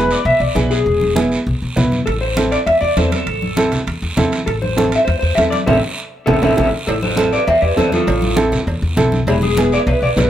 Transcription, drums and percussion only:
0.11 short guiro
0.25 high conga, long guiro
0.56 high conga, short guiro
0.71 short guiro
0.86 high conga, long guiro
1.01 high conga
1.16 high conga, short guiro
1.32 short guiro
1.47 high conga, long guiro
1.77 high conga, low conga, short guiro
1.92 high conga, short guiro
2.07 high conga, high timbale, long guiro
2.37 high conga, high timbale, short guiro
2.52 high timbale, short guiro
2.67 high conga, high timbale, long guiro
2.97 high conga, high timbale, low timbale, short guiro
3.12 high conga, high timbale, short guiro
3.27 high conga, high timbale, long guiro
3.42 high conga
3.57 high conga, high timbale, short guiro
3.72 low conga, high timbale, short guiro
3.87 high conga, high timbale, long guiro
4.17 high conga, low conga, high timbale, short guiro
4.32 high timbale, short guiro
4.47 high conga, high timbale, long guiro
4.62 high conga
4.78 high conga, high timbale, short guiro
4.92 high timbale, short guiro
5.07 high conga, high timbale, long guiro
5.38 high conga, high timbale, low timbale, short guiro
5.52 high conga, high timbale, short guiro
5.67 low conga, high timbale, long guiro
6.27 low conga, high timbale, long guiro
6.42 low conga, high timbale, long guiro
6.57 low conga, high timbale, long guiro
6.88 cowbell, high conga, long guiro
7.02 high conga
7.17 cowbell, high conga, short guiro
7.33 short guiro
7.47 cowbell, high conga, long guiro
7.77 cowbell, high conga, short guiro
7.92 high conga, short guiro
8.07 cowbell, high conga, long guiro
8.22 high conga
8.37 cowbell, high conga, short guiro
8.52 low conga, short guiro
8.67 cowbell, high conga, long guiro
8.97 cowbell, high conga, low conga, short guiro
9.12 high conga, short guiro
9.27 cowbell, high conga, long guiro
9.42 high conga
9.57 cowbell, high conga, short guiro
9.72 short guiro
9.87 cowbell, high conga, long guiro
10.17 cowbell, high conga, low timbale, short guiro

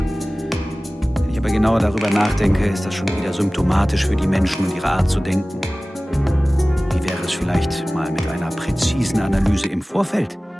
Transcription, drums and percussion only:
0.07 cabasa
0.09 cabasa
0.11 cabasa
0.13 cabasa
0.15 cabasa
0.17 cabasa
0.19 cabasa
0.21 cabasa
0.39 cabasa
0.52 finger snap, kick, cabasa
0.71 cabasa
0.85 cabasa
1.03 cabasa
1.16 kick, cabasa
1.34 cabasa
1.49 cabasa
1.66 cabasa
1.80 kick, cabasa
1.98 finger snap, cabasa
2.01 finger snap
2.05 finger snap, cabasa
2.08 finger snap
2.12 finger snap, cabasa
2.16 finger snap, cabasa
2.21 finger snap
2.25 finger snap
2.31 cabasa
2.44 kick, cabasa
2.63 cabasa
2.77 cabasa
2.94 cabasa
3.08 finger snap, kick
3.18 cabasa
3.27 cabasa
3.40 cabasa
3.58 cabasa
3.72 kick, cabasa
3.90 cabasa
4.04 cabasa
4.22 cabasa
4.35 kick, cabasa
4.41 cabasa
4.45 cabasa
4.50 finger snap, cabasa
4.54 cabasa
4.58 cabasa
4.61 cabasa
4.65 cabasa
4.68 cabasa
4.86 cabasa
4.99 kick, cabasa
5.32 cabasa
5.50 cabasa
5.63 finger snap, kick, cabasa
5.82 cabasa
5.96 cabasa
6.14 cabasa
6.27 kick, cabasa
6.45 cabasa
6.49 cabasa
6.52 cabasa
6.56 cabasa
6.59 cabasa
6.77 cabasa
6.91 kick, cabasa
7.08 finger snap, cabasa
7.23 cabasa
7.41 cabasa
7.55 kick, cabasa
7.73 cabasa
7.87 cabasa
8.05 cabasa
8.18 finger snap, kick
8.28 cabasa
8.37 cabasa
8.51 cabasa
8.69 cabasa
8.76 cabasa
8.82 kick, cabasa
8.92 cabasa
9.01 cabasa
9.15 cabasa
9.33 cabasa
9.36 cabasa
9.40 cabasa
9.44 kick, cabasa
9.47 cabasa
9.56 cabasa
9.60 cabasa

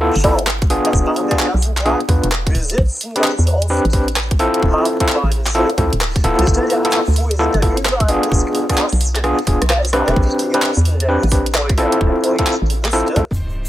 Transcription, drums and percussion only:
0.16 closed hi-hat
0.24 kick, open hi-hat
0.39 closed hi-hat
0.47 cross-stick, clap
0.62 kick, closed hi-hat
0.70 open hi-hat
0.85 closed hi-hat
0.93 kick
1.16 open hi-hat
1.31 kick, cross-stick, closed hi-hat
1.39 clap
1.62 open hi-hat
1.77 clap, closed hi-hat
1.86 open hi-hat
2.00 closed hi-hat
2.09 kick, open hi-hat
2.24 closed hi-hat
2.32 cross-stick, clap
2.47 kick, closed hi-hat
2.55 open hi-hat
2.70 closed hi-hat
2.78 kick
3.01 open hi-hat
3.16 closed hi-hat
3.24 clap
3.47 open hi-hat
3.62 closed hi-hat
3.85 closed hi-hat
3.93 kick, open hi-hat
4.08 closed hi-hat
4.16 cross-stick, clap
4.31 kick, closed hi-hat
4.39 open hi-hat
4.54 closed hi-hat
4.62 kick
4.85 open hi-hat
5.00 kick, closed hi-hat
5.09 clap
5.32 open hi-hat
5.47 clap, closed hi-hat
5.55 open hi-hat
5.70 closed hi-hat
5.78 kick, open hi-hat
5.93 closed hi-hat
6.01 cross-stick, clap
6.16 kick, closed hi-hat
6.24 open hi-hat
6.39 closed hi-hat
6.47 kick
6.70 open hi-hat
6.85 closed hi-hat
6.93 clap
7.16 open hi-hat
7.31 closed hi-hat
7.54 closed hi-hat
7.62 kick, open hi-hat
7.77 closed hi-hat
7.85 cross-stick, clap
8.00 kick, closed hi-hat
8.08 open hi-hat
8.23 closed hi-hat
8.32 kick
8.55 open hi-hat
8.70 kick, cross-stick, closed hi-hat
8.78 clap
8.93 closed hi-hat
9.01 open hi-hat
9.16 clap, closed hi-hat
9.24 cross-stick, open hi-hat
9.39 closed hi-hat
9.47 kick, open hi-hat
9.62 cross-stick, closed hi-hat
9.70 cross-stick, clap
9.85 closed hi-hat
9.93 cross-stick, open hi-hat
10.08 cross-stick, closed hi-hat
10.16 kick
10.39 open hi-hat
10.54 closed hi-hat
10.62 clap
10.85 open hi-hat
11.00 closed hi-hat
11.23 closed hi-hat
11.32 kick, open hi-hat
11.46 closed hi-hat
11.55 cross-stick, clap
11.69 kick, closed hi-hat
11.78 open hi-hat
11.92 closed hi-hat
12.01 kick
12.24 open hi-hat
12.39 kick, closed hi-hat
12.47 clap
12.70 open hi-hat
12.85 clap, closed hi-hat
12.93 open hi-hat
13.08 closed hi-hat
13.16 kick, open hi-hat

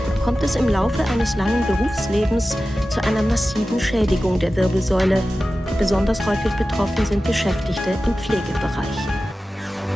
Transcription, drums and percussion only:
0.04 closed hi-hat
0.16 kick, closed hi-hat
0.43 cross-stick, closed hi-hat
0.58 closed hi-hat
0.69 kick, closed hi-hat
0.95 cross-stick, closed hi-hat
1.09 closed hi-hat
1.21 kick, closed hi-hat
1.48 cross-stick, closed hi-hat
1.62 closed hi-hat
1.73 kick, closed hi-hat
1.98 cross-stick, closed hi-hat
2.12 closed hi-hat
2.25 kick, closed hi-hat
2.51 cross-stick, closed hi-hat
2.66 closed hi-hat
2.78 kick, closed hi-hat
3.04 cross-stick, closed hi-hat
3.18 closed hi-hat
3.29 kick, closed hi-hat
3.55 cross-stick, closed hi-hat
3.70 closed hi-hat
3.82 kick, closed hi-hat
4.08 cross-stick, closed hi-hat
4.23 closed hi-hat
4.35 kick, closed hi-hat
4.62 cross-stick, closed hi-hat
4.76 closed hi-hat
4.88 kick, closed hi-hat
5.16 cross-stick, closed hi-hat
5.30 closed hi-hat
5.41 kick, closed hi-hat, cowbell
5.66 cross-stick, closed hi-hat, cowbell
5.82 closed hi-hat
5.94 kick, closed hi-hat, cowbell
6.20 cross-stick, closed hi-hat
6.34 closed hi-hat
6.46 kick, closed hi-hat, cowbell
6.73 cross-stick, closed hi-hat
6.87 closed hi-hat
6.99 kick, closed hi-hat, cowbell
7.25 cross-stick, closed hi-hat
7.40 closed hi-hat
7.51 kick, closed hi-hat, cowbell
7.77 cross-stick, closed hi-hat, cowbell
7.92 closed hi-hat
8.04 kick, closed hi-hat, cowbell
8.29 cross-stick, closed hi-hat, cowbell
8.45 closed hi-hat
8.55 kick, closed hi-hat, cowbell
8.83 cross-stick, closed hi-hat
8.98 closed hi-hat
9.08 kick, closed hi-hat, cowbell

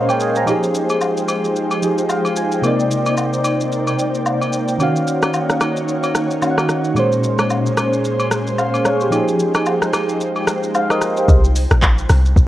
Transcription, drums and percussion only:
0.09 high agogo, shaker
0.20 shaker
0.35 shaker
0.47 high agogo, shaker
0.63 shaker
0.74 shaker
0.89 high agogo, shaker
1.01 low woodblock, shaker
1.17 shaker
1.28 high agogo, shaker
1.44 shaker
1.56 shaker
1.71 high agogo, shaker
1.83 shaker
1.98 shaker
2.10 low woodblock, shaker
2.25 high agogo, shaker
2.36 shaker
2.52 shaker
2.64 high agogo, shaker
2.80 shaker
2.91 shaker
3.06 high agogo, shaker
3.17 low woodblock, shaker
3.34 shaker
3.45 high agogo, shaker
3.61 shaker
3.72 shaker
3.87 high agogo, shaker
3.99 shaker
4.15 shaker
4.26 low woodblock, shaker
4.42 high agogo, shaker
4.53 shaker
4.68 shaker
4.80 high agogo, shaker
4.96 shaker
5.07 shaker
5.22 cross-stick, high agogo, shaker
5.34 low woodblock, shaker
5.50 cross-stick, shaker
5.61 cross-stick, high agogo, shaker
5.77 shaker
5.88 shaker
6.03 high agogo, shaker
6.15 cross-stick, shaker
6.31 shaker
6.42 low woodblock, shaker
6.58 cross-stick, high agogo, shaker
6.69 cross-stick, shaker
6.84 shaker
6.96 high agogo, shaker
7.12 shaker
7.23 shaker
7.38 cross-stick, high agogo, shaker
7.50 low woodblock, shaker
7.66 shaker
7.77 cross-stick, high agogo, shaker
7.93 shaker
8.05 shaker
8.20 high agogo, shaker
8.31 cross-stick, shaker
8.47 shaker
8.58 low woodblock, shaker
8.74 high agogo, shaker
8.85 cross-stick, shaker
9.00 shaker
9.12 high agogo, shaker
9.28 shaker
9.40 shaker
9.54 cross-stick, high agogo, shaker
9.66 low woodblock, shaker
9.82 cross-stick, shaker
9.93 cross-stick, high agogo, shaker
10.09 shaker
10.21 shaker
10.36 high agogo, shaker
10.47 cross-stick, shaker
10.63 shaker
10.75 low woodblock, shaker
10.90 cross-stick, high agogo, shaker
11.01 cross-stick, shaker
11.17 shaker
11.29 kick, shaker
11.45 shaker
11.56 open hi-hat, shaker
11.71 cross-stick, shaker
11.82 kick, clap, shaker
11.98 shaker
12.09 cross-stick, open hi-hat, shaker
12.25 shaker
12.36 kick, shaker

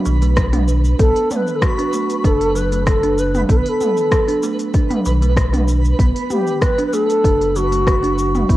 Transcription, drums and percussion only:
0.06 shaker
0.22 open hi-hat, shaker
0.37 kick, cross-stick, open hi-hat, shaker
0.53 mid tom, open hi-hat, shaker
0.68 shaker
0.84 shaker
0.99 kick, open hi-hat, shaker
1.16 open hi-hat, shaker
1.31 mid tom, shaker
1.47 shaker
1.62 kick, cross-stick, open hi-hat, shaker
1.79 open hi-hat, shaker
1.93 shaker
2.10 open hi-hat, shaker
2.24 kick, open hi-hat, shaker
2.41 open hi-hat, shaker
2.56 shaker
2.72 open hi-hat, shaker
2.87 kick, cross-stick, open hi-hat, shaker
3.03 open hi-hat, shaker
3.18 shaker
3.35 mid tom, shaker
3.49 kick, open hi-hat, shaker
3.66 open hi-hat, shaker
3.81 mid tom, shaker
3.97 shaker
4.12 kick, cross-stick, open hi-hat, shaker
4.28 open hi-hat, shaker
4.43 shaker
4.59 open hi-hat, shaker
4.74 kick, open hi-hat, shaker
4.91 mid tom, open hi-hat, shaker
5.05 shaker
5.22 open hi-hat, shaker
5.37 kick, cross-stick, open hi-hat, shaker
5.54 mid tom, open hi-hat, shaker
5.68 shaker
5.85 shaker
5.99 kick, open hi-hat, shaker
6.16 open hi-hat, shaker
6.30 mid tom, shaker
6.47 shaker
6.62 kick, cross-stick, open hi-hat, shaker
6.78 open hi-hat, shaker
6.93 shaker
7.10 open hi-hat, shaker
7.24 kick, open hi-hat, shaker
7.41 open hi-hat, shaker
7.56 shaker
7.72 open hi-hat, shaker
7.87 kick, cross-stick, open hi-hat, shaker
8.04 open hi-hat, shaker
8.18 shaker
8.35 mid tom, shaker
8.49 kick, open hi-hat, shaker

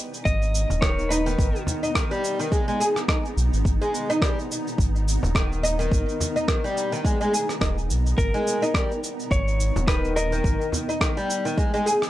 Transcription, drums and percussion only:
0.14 shaker
0.25 kick, shaker
0.42 shaker
0.55 shaker
0.70 frame drum, shaker
0.82 kick, cross-stick, shaker
0.99 shaker
1.11 shaker
1.27 shaker
1.39 kick, shaker
1.55 shaker
1.67 frame drum, shaker
1.84 shaker
1.95 kick, cross-stick, shaker
2.12 shaker
2.24 shaker
2.40 shaker
2.52 kick, shaker
2.68 shaker
2.81 shaker
2.96 cross-stick, shaker
3.08 kick, cross-stick, shaker
3.25 shaker
3.38 shaker
3.53 shaker
3.65 kick, shaker
3.82 shaker
3.94 shaker
4.10 shaker
4.22 kick, cross-stick, shaker
4.39 shaker
4.51 shaker
4.67 shaker
4.78 kick, shaker
4.96 shaker
5.08 shaker
5.23 frame drum, shaker
5.35 kick, cross-stick, shaker
5.52 shaker
5.64 shaker
5.80 shaker
5.92 kick, shaker
6.09 shaker
6.21 frame drum, shaker
6.37 shaker
6.48 kick, cross-stick, shaker
6.65 shaker
6.77 shaker
6.93 shaker
7.05 kick, shaker
7.21 shaker
7.34 shaker
7.49 cross-stick, shaker
7.61 kick, cross-stick, shaker
7.78 shaker
7.90 shaker
8.06 shaker
8.18 kick, shaker
8.35 shaker
8.47 shaker
8.63 shaker
8.74 kick, cross-stick, shaker
8.91 shaker
9.04 shaker
9.20 shaker
9.31 kick, shaker
9.48 shaker
9.60 shaker
9.76 frame drum, shaker
9.88 kick, cross-stick, shaker
10.04 shaker
10.17 shaker
10.33 shaker
10.44 kick, shaker
10.61 shaker
10.72 frame drum, shaker
10.90 shaker
11.01 kick, cross-stick, shaker
11.18 shaker
11.30 shaker
11.46 shaker
11.58 kick, shaker
11.75 shaker
11.87 shaker
12.02 cross-stick, shaker

